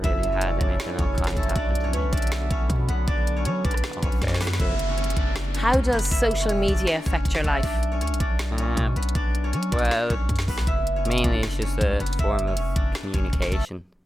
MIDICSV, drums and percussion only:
0, 0, Header, 1, 2, 480
1, 0, Start_track
1, 0, Key_signature, 3, "minor"
1, 0, Tempo, 379747
1, 48, Time_signature, 4, 2, 24, 8
1, 17255, End_track
2, 0, Start_track
2, 0, Title_t, "Drums"
2, 48, Note_on_c, 9, 36, 110
2, 49, Note_on_c, 9, 42, 80
2, 175, Note_off_c, 9, 36, 0
2, 176, Note_off_c, 9, 42, 0
2, 295, Note_on_c, 9, 42, 66
2, 421, Note_off_c, 9, 42, 0
2, 523, Note_on_c, 9, 42, 80
2, 650, Note_off_c, 9, 42, 0
2, 768, Note_on_c, 9, 42, 83
2, 769, Note_on_c, 9, 36, 97
2, 895, Note_off_c, 9, 36, 0
2, 895, Note_off_c, 9, 42, 0
2, 1008, Note_on_c, 9, 38, 110
2, 1011, Note_on_c, 9, 42, 82
2, 1135, Note_off_c, 9, 38, 0
2, 1138, Note_off_c, 9, 42, 0
2, 1247, Note_on_c, 9, 36, 100
2, 1247, Note_on_c, 9, 42, 75
2, 1374, Note_off_c, 9, 36, 0
2, 1374, Note_off_c, 9, 42, 0
2, 1488, Note_on_c, 9, 36, 92
2, 1489, Note_on_c, 9, 42, 89
2, 1568, Note_off_c, 9, 42, 0
2, 1568, Note_on_c, 9, 42, 68
2, 1606, Note_on_c, 9, 37, 104
2, 1606, Note_on_c, 9, 38, 103
2, 1614, Note_off_c, 9, 36, 0
2, 1648, Note_off_c, 9, 42, 0
2, 1648, Note_on_c, 9, 42, 49
2, 1727, Note_off_c, 9, 42, 0
2, 1727, Note_on_c, 9, 36, 96
2, 1727, Note_on_c, 9, 42, 44
2, 1732, Note_off_c, 9, 37, 0
2, 1732, Note_off_c, 9, 38, 0
2, 1808, Note_off_c, 9, 42, 0
2, 1808, Note_on_c, 9, 42, 58
2, 1854, Note_off_c, 9, 36, 0
2, 1888, Note_off_c, 9, 42, 0
2, 1888, Note_on_c, 9, 42, 72
2, 1966, Note_off_c, 9, 42, 0
2, 1966, Note_on_c, 9, 42, 81
2, 1968, Note_on_c, 9, 36, 114
2, 2093, Note_off_c, 9, 42, 0
2, 2094, Note_off_c, 9, 36, 0
2, 2216, Note_on_c, 9, 42, 67
2, 2342, Note_off_c, 9, 42, 0
2, 2444, Note_on_c, 9, 42, 82
2, 2571, Note_off_c, 9, 42, 0
2, 2689, Note_on_c, 9, 36, 99
2, 2689, Note_on_c, 9, 42, 72
2, 2748, Note_off_c, 9, 42, 0
2, 2748, Note_on_c, 9, 42, 72
2, 2809, Note_off_c, 9, 42, 0
2, 2809, Note_on_c, 9, 42, 68
2, 2815, Note_off_c, 9, 36, 0
2, 2870, Note_off_c, 9, 42, 0
2, 2870, Note_on_c, 9, 42, 70
2, 2929, Note_on_c, 9, 38, 110
2, 2996, Note_off_c, 9, 42, 0
2, 3056, Note_off_c, 9, 38, 0
2, 3167, Note_on_c, 9, 36, 99
2, 3168, Note_on_c, 9, 42, 82
2, 3294, Note_off_c, 9, 36, 0
2, 3295, Note_off_c, 9, 42, 0
2, 3408, Note_on_c, 9, 36, 94
2, 3410, Note_on_c, 9, 42, 92
2, 3534, Note_off_c, 9, 36, 0
2, 3537, Note_off_c, 9, 42, 0
2, 3648, Note_on_c, 9, 42, 68
2, 3775, Note_off_c, 9, 42, 0
2, 3888, Note_on_c, 9, 42, 81
2, 3889, Note_on_c, 9, 36, 113
2, 4015, Note_off_c, 9, 36, 0
2, 4015, Note_off_c, 9, 42, 0
2, 4136, Note_on_c, 9, 42, 68
2, 4263, Note_off_c, 9, 42, 0
2, 4365, Note_on_c, 9, 42, 80
2, 4491, Note_off_c, 9, 42, 0
2, 4609, Note_on_c, 9, 36, 98
2, 4609, Note_on_c, 9, 42, 53
2, 4690, Note_off_c, 9, 42, 0
2, 4690, Note_on_c, 9, 42, 69
2, 4730, Note_on_c, 9, 37, 74
2, 4736, Note_off_c, 9, 36, 0
2, 4771, Note_off_c, 9, 42, 0
2, 4771, Note_on_c, 9, 42, 85
2, 4850, Note_off_c, 9, 42, 0
2, 4850, Note_on_c, 9, 38, 113
2, 4850, Note_on_c, 9, 42, 83
2, 4857, Note_off_c, 9, 37, 0
2, 4970, Note_off_c, 9, 42, 0
2, 4970, Note_on_c, 9, 42, 50
2, 4977, Note_off_c, 9, 38, 0
2, 5088, Note_on_c, 9, 36, 101
2, 5090, Note_off_c, 9, 42, 0
2, 5090, Note_on_c, 9, 42, 76
2, 5210, Note_off_c, 9, 42, 0
2, 5210, Note_on_c, 9, 42, 44
2, 5215, Note_off_c, 9, 36, 0
2, 5329, Note_on_c, 9, 36, 92
2, 5331, Note_off_c, 9, 42, 0
2, 5331, Note_on_c, 9, 38, 64
2, 5331, Note_on_c, 9, 42, 89
2, 5410, Note_off_c, 9, 38, 0
2, 5410, Note_off_c, 9, 42, 0
2, 5410, Note_on_c, 9, 38, 63
2, 5410, Note_on_c, 9, 42, 67
2, 5455, Note_off_c, 9, 36, 0
2, 5491, Note_off_c, 9, 38, 0
2, 5491, Note_off_c, 9, 42, 0
2, 5491, Note_on_c, 9, 38, 82
2, 5491, Note_on_c, 9, 42, 48
2, 5569, Note_off_c, 9, 38, 0
2, 5569, Note_off_c, 9, 42, 0
2, 5569, Note_on_c, 9, 38, 81
2, 5569, Note_on_c, 9, 42, 62
2, 5570, Note_on_c, 9, 46, 77
2, 5651, Note_off_c, 9, 38, 0
2, 5651, Note_off_c, 9, 42, 0
2, 5651, Note_on_c, 9, 38, 103
2, 5651, Note_on_c, 9, 42, 61
2, 5696, Note_off_c, 9, 46, 0
2, 5731, Note_off_c, 9, 38, 0
2, 5731, Note_off_c, 9, 42, 0
2, 5731, Note_on_c, 9, 38, 96
2, 5731, Note_on_c, 9, 42, 58
2, 5810, Note_off_c, 9, 42, 0
2, 5810, Note_on_c, 9, 36, 113
2, 5810, Note_on_c, 9, 42, 78
2, 5858, Note_off_c, 9, 38, 0
2, 5936, Note_off_c, 9, 36, 0
2, 5936, Note_off_c, 9, 42, 0
2, 6058, Note_on_c, 9, 42, 62
2, 6185, Note_off_c, 9, 42, 0
2, 6290, Note_on_c, 9, 42, 49
2, 6370, Note_off_c, 9, 42, 0
2, 6370, Note_on_c, 9, 42, 66
2, 6449, Note_off_c, 9, 42, 0
2, 6449, Note_on_c, 9, 42, 78
2, 6530, Note_off_c, 9, 42, 0
2, 6530, Note_on_c, 9, 36, 99
2, 6530, Note_on_c, 9, 42, 83
2, 6656, Note_off_c, 9, 36, 0
2, 6656, Note_off_c, 9, 42, 0
2, 6770, Note_on_c, 9, 38, 109
2, 6773, Note_on_c, 9, 42, 80
2, 6897, Note_off_c, 9, 38, 0
2, 6900, Note_off_c, 9, 42, 0
2, 7009, Note_on_c, 9, 42, 80
2, 7135, Note_off_c, 9, 42, 0
2, 7248, Note_on_c, 9, 36, 90
2, 7252, Note_on_c, 9, 42, 91
2, 7375, Note_off_c, 9, 36, 0
2, 7378, Note_off_c, 9, 42, 0
2, 7490, Note_on_c, 9, 42, 41
2, 7570, Note_off_c, 9, 42, 0
2, 7570, Note_on_c, 9, 42, 59
2, 7650, Note_off_c, 9, 42, 0
2, 7650, Note_on_c, 9, 42, 70
2, 7729, Note_off_c, 9, 42, 0
2, 7729, Note_on_c, 9, 36, 109
2, 7729, Note_on_c, 9, 42, 79
2, 7855, Note_off_c, 9, 36, 0
2, 7855, Note_off_c, 9, 42, 0
2, 7977, Note_on_c, 9, 42, 67
2, 8104, Note_off_c, 9, 42, 0
2, 8206, Note_on_c, 9, 42, 79
2, 8333, Note_off_c, 9, 42, 0
2, 8448, Note_on_c, 9, 36, 95
2, 8448, Note_on_c, 9, 42, 82
2, 8574, Note_off_c, 9, 36, 0
2, 8574, Note_off_c, 9, 42, 0
2, 8688, Note_on_c, 9, 38, 106
2, 8691, Note_on_c, 9, 42, 82
2, 8815, Note_off_c, 9, 38, 0
2, 8817, Note_off_c, 9, 42, 0
2, 8926, Note_on_c, 9, 36, 94
2, 8927, Note_on_c, 9, 42, 76
2, 9053, Note_off_c, 9, 36, 0
2, 9053, Note_off_c, 9, 42, 0
2, 9167, Note_on_c, 9, 36, 93
2, 9170, Note_on_c, 9, 42, 83
2, 9286, Note_on_c, 9, 38, 102
2, 9293, Note_off_c, 9, 36, 0
2, 9297, Note_off_c, 9, 42, 0
2, 9406, Note_on_c, 9, 36, 94
2, 9407, Note_on_c, 9, 42, 68
2, 9413, Note_off_c, 9, 38, 0
2, 9533, Note_off_c, 9, 36, 0
2, 9533, Note_off_c, 9, 42, 0
2, 9647, Note_on_c, 9, 36, 108
2, 9647, Note_on_c, 9, 42, 80
2, 9773, Note_off_c, 9, 42, 0
2, 9774, Note_off_c, 9, 36, 0
2, 9895, Note_on_c, 9, 42, 63
2, 10021, Note_off_c, 9, 42, 0
2, 10126, Note_on_c, 9, 42, 47
2, 10206, Note_off_c, 9, 42, 0
2, 10206, Note_on_c, 9, 42, 63
2, 10287, Note_off_c, 9, 42, 0
2, 10287, Note_on_c, 9, 42, 79
2, 10368, Note_off_c, 9, 42, 0
2, 10368, Note_on_c, 9, 36, 95
2, 10368, Note_on_c, 9, 42, 81
2, 10494, Note_off_c, 9, 36, 0
2, 10494, Note_off_c, 9, 42, 0
2, 10608, Note_on_c, 9, 38, 112
2, 10611, Note_on_c, 9, 42, 79
2, 10735, Note_off_c, 9, 38, 0
2, 10737, Note_off_c, 9, 42, 0
2, 10847, Note_on_c, 9, 42, 83
2, 10973, Note_off_c, 9, 42, 0
2, 11087, Note_on_c, 9, 36, 91
2, 11089, Note_on_c, 9, 42, 91
2, 11213, Note_off_c, 9, 36, 0
2, 11216, Note_off_c, 9, 42, 0
2, 11328, Note_on_c, 9, 42, 41
2, 11408, Note_off_c, 9, 42, 0
2, 11408, Note_on_c, 9, 42, 56
2, 11486, Note_off_c, 9, 42, 0
2, 11486, Note_on_c, 9, 42, 72
2, 11567, Note_off_c, 9, 42, 0
2, 11567, Note_on_c, 9, 36, 107
2, 11567, Note_on_c, 9, 42, 78
2, 11694, Note_off_c, 9, 36, 0
2, 11694, Note_off_c, 9, 42, 0
2, 11815, Note_on_c, 9, 42, 65
2, 11941, Note_off_c, 9, 42, 0
2, 12048, Note_on_c, 9, 42, 50
2, 12168, Note_off_c, 9, 42, 0
2, 12168, Note_on_c, 9, 42, 82
2, 12288, Note_on_c, 9, 36, 95
2, 12289, Note_off_c, 9, 42, 0
2, 12289, Note_on_c, 9, 42, 82
2, 12370, Note_off_c, 9, 42, 0
2, 12370, Note_on_c, 9, 42, 65
2, 12415, Note_off_c, 9, 36, 0
2, 12450, Note_off_c, 9, 42, 0
2, 12450, Note_on_c, 9, 42, 47
2, 12530, Note_on_c, 9, 38, 107
2, 12533, Note_off_c, 9, 42, 0
2, 12533, Note_on_c, 9, 42, 80
2, 12656, Note_off_c, 9, 38, 0
2, 12659, Note_off_c, 9, 42, 0
2, 12767, Note_on_c, 9, 36, 100
2, 12769, Note_on_c, 9, 42, 75
2, 12893, Note_off_c, 9, 36, 0
2, 12895, Note_off_c, 9, 42, 0
2, 13008, Note_on_c, 9, 36, 91
2, 13010, Note_on_c, 9, 42, 70
2, 13090, Note_off_c, 9, 42, 0
2, 13090, Note_on_c, 9, 42, 69
2, 13129, Note_on_c, 9, 38, 101
2, 13134, Note_off_c, 9, 36, 0
2, 13169, Note_off_c, 9, 42, 0
2, 13169, Note_on_c, 9, 42, 66
2, 13247, Note_on_c, 9, 36, 96
2, 13249, Note_on_c, 9, 46, 74
2, 13255, Note_off_c, 9, 38, 0
2, 13296, Note_off_c, 9, 42, 0
2, 13368, Note_on_c, 9, 38, 72
2, 13374, Note_off_c, 9, 36, 0
2, 13375, Note_off_c, 9, 46, 0
2, 13489, Note_on_c, 9, 36, 109
2, 13489, Note_on_c, 9, 42, 79
2, 13494, Note_off_c, 9, 38, 0
2, 13615, Note_off_c, 9, 36, 0
2, 13615, Note_off_c, 9, 42, 0
2, 13738, Note_on_c, 9, 42, 64
2, 13864, Note_off_c, 9, 42, 0
2, 13970, Note_on_c, 9, 42, 50
2, 14050, Note_off_c, 9, 42, 0
2, 14050, Note_on_c, 9, 42, 67
2, 14129, Note_off_c, 9, 42, 0
2, 14129, Note_on_c, 9, 42, 79
2, 14209, Note_on_c, 9, 36, 97
2, 14210, Note_off_c, 9, 42, 0
2, 14210, Note_on_c, 9, 42, 81
2, 14336, Note_off_c, 9, 36, 0
2, 14336, Note_off_c, 9, 42, 0
2, 14450, Note_on_c, 9, 38, 109
2, 14453, Note_on_c, 9, 42, 80
2, 14576, Note_off_c, 9, 38, 0
2, 14579, Note_off_c, 9, 42, 0
2, 14687, Note_on_c, 9, 42, 81
2, 14814, Note_off_c, 9, 42, 0
2, 14928, Note_on_c, 9, 36, 94
2, 14931, Note_on_c, 9, 42, 88
2, 15055, Note_off_c, 9, 36, 0
2, 15058, Note_off_c, 9, 42, 0
2, 15169, Note_on_c, 9, 42, 42
2, 15249, Note_off_c, 9, 42, 0
2, 15249, Note_on_c, 9, 42, 57
2, 15329, Note_off_c, 9, 42, 0
2, 15329, Note_on_c, 9, 42, 68
2, 15409, Note_off_c, 9, 42, 0
2, 15409, Note_on_c, 9, 36, 109
2, 15409, Note_on_c, 9, 42, 79
2, 15536, Note_off_c, 9, 36, 0
2, 15536, Note_off_c, 9, 42, 0
2, 15657, Note_on_c, 9, 42, 65
2, 15784, Note_off_c, 9, 42, 0
2, 15885, Note_on_c, 9, 42, 79
2, 16012, Note_off_c, 9, 42, 0
2, 16129, Note_on_c, 9, 36, 96
2, 16129, Note_on_c, 9, 42, 78
2, 16256, Note_off_c, 9, 36, 0
2, 16256, Note_off_c, 9, 42, 0
2, 16369, Note_on_c, 9, 38, 108
2, 16372, Note_on_c, 9, 42, 76
2, 16496, Note_off_c, 9, 38, 0
2, 16499, Note_off_c, 9, 42, 0
2, 16607, Note_on_c, 9, 36, 97
2, 16607, Note_on_c, 9, 42, 75
2, 16734, Note_off_c, 9, 36, 0
2, 16734, Note_off_c, 9, 42, 0
2, 16848, Note_on_c, 9, 36, 93
2, 16851, Note_on_c, 9, 42, 83
2, 16966, Note_on_c, 9, 38, 101
2, 16975, Note_off_c, 9, 36, 0
2, 16977, Note_off_c, 9, 42, 0
2, 17087, Note_on_c, 9, 36, 96
2, 17088, Note_on_c, 9, 42, 68
2, 17093, Note_off_c, 9, 38, 0
2, 17214, Note_off_c, 9, 36, 0
2, 17214, Note_off_c, 9, 42, 0
2, 17255, End_track
0, 0, End_of_file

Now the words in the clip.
really had anything unkind happen to me. It's been all fairly good. How does social media affect your life? Um, well, mainly it's just a form of communication